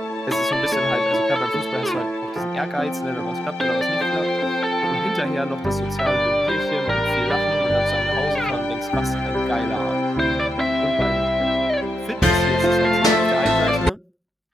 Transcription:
Already playing: A3 E4 C#5 A5
0.31 E4 C#5
0.53 D5
0.72 A3 C#5
1.13 E4
1.36 A4
1.54 A3
1.95 E4
2.35 F3 F4 A4 G5
2.78 C4
3.18 F3
3.60 C4 C5
3.81 D5
4.01 F3 C5
4.42 C4
4.64 A4
4.83 F3
5.24 C4
5.64 G1 G3 D4 A#4 G5
5.99 E5
6.06 D4 D5
6.47 G3 C5
6.88 A1 D4 A#4
7.29 G3 D5
7.70 G1 D4
8.11 G3
8.52 D4
8.93 C2 C3 E4 C5
9.35 G3
9.76 C4
10.16 D2 E4 C5
10.40 D5
10.58 C4 E5
10.99 C2 G3 E5
11.40 C4
11.82 G3
12.21 F1 F3 A3 C4 F4 A4 C5 A5, kick, crash
12.63 F4, ride
12.85 F5
13.04 F3 C4 F4 A4 E5, snare, ride
13.45 A1 F3 C4 F4 A4, ride
13.68 D5
13.86 A4, ride

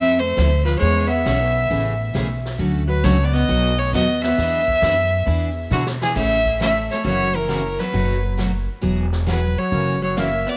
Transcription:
Already playing: F2 F3 C4 E4 A4 E5
0.19 A3 C5
0.36 D2 F3 C4 E4 A4, snare, hi-hat pedal
0.65 F3 B4, snare
0.79 E2 E3 G#3 C#5, brush sweep
0.83 B3 C#4 G#4
1.07 B3 E5
1.25 B1 E3 B3 C#4 G#4, snare, hi-hat pedal
1.70 A1 C#3 E3 A3 C#4 G#4, brush sweep
2.14 B1 C#3 E3 A3 C#4 G#4, snare, hi-hat pedal
2.46 snare
2.58 D2 D3 F#3 A3 C#4 F#4, brush sweep
2.88 F#3 B4
3.04 C#2 D3 F#3 A3 C#4 F#4 C#5, snare, hi-hat pedal
3.23 B3 D5
3.33 B3 D#5, snare
3.48 B1 B2 F#3 A3 D#4 F#4, brush sweep
3.78 A3 C#5
3.93 D#2 B2 F#3 A3 B3 D#4 F#4 D#5, snare, hi-hat pedal
4.23 B3 E5, snare
4.38 E2 E3 B3 D4 G#4, brush sweep, snare
4.68 kick
4.81 F#2 E3 B3 D4 G#4, snare, hi-hat pedal
5.26 E2 E3 B3 D4 G#4, brush sweep
5.71 B2 D3 E3 B3 D4 F#4 G#4, snare, hi-hat pedal
5.86 snare
6.01 E3 G#4, snare
6.15 A1 C#3 E3 A3 C#4 G#4 E5, brush sweep, kick, crash
6.19 A3
6.46 kick
6.60 C#3 E3 A3 C#4 G#4 E5, snare, hi-hat pedal
6.91 A3 C#5, snare
7.04 F#1 C#3 E3 A#3 C#4 F#4 C#5, brush sweep
7.08 F#3
7.35 E3 A#4
7.48 C#3 E3 A#3 C#4 F#4, snare, hi-hat pedal
7.79 F#3 B4, snare
7.92 F#1 B2 F#3 A3 D#4 F#4, brush sweep
8.37 B2 F#3 A3 D#4 F#4, snare, hi-hat pedal
8.81 E1 E3 F#3 B3 F#4 G#4, brush sweep
9.13 snare
9.26 E3 F#3 B3 F#4 G#4 B4, snare, hi-hat pedal
9.58 F#3 C#5
9.72 F#1 C#3 E3 A#3 C#4 F#4, brush sweep
10.02 F#3 C#5
10.16 C#3 E3 A#3 C#4 F#4 E5, snare, hi-hat pedal
10.47 B3 D5, snare

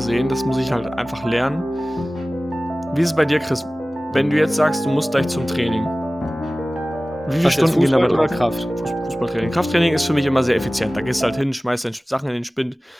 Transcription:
Already playing: C2 C4
0.14 G4
0.32 A5
0.49 E5
0.68 D5
0.85 E5
1.05 A5
1.23 E5 C6 G6
1.43 C4
1.60 G4
1.78 A5
1.97 F2
2.15 C4
2.32 B4
2.52 A5
2.70 E5
2.87 D5
3.05 E5
3.25 A5
3.42 E5
3.62 C4
3.80 B4
3.96 A5
4.13 G#2
4.31 C4
4.50 A#4
4.67 G#5
4.85 D#5
5.02 D5
5.18 F2
5.34 C4
5.51 A4
5.68 A5
5.86 E5
6.03 D5
6.21 D#2
6.40 D#4
6.59 A#4
6.76 G5
6.93 D5
7.12 C5
7.28 D5
7.44 G5
7.61 D5
7.79 D#4
7.97 A#4
8.14 G5
8.30 A#1
8.48 D4
8.70 A#4
8.85 G5
9.03 C5
9.23 A#4
9.42 F2
9.60 D4
9.78 G#4
9.95 F5
10.17 C5
10.37 B4
10.57 C2
10.78 C4
10.99 A4
11.21 E5

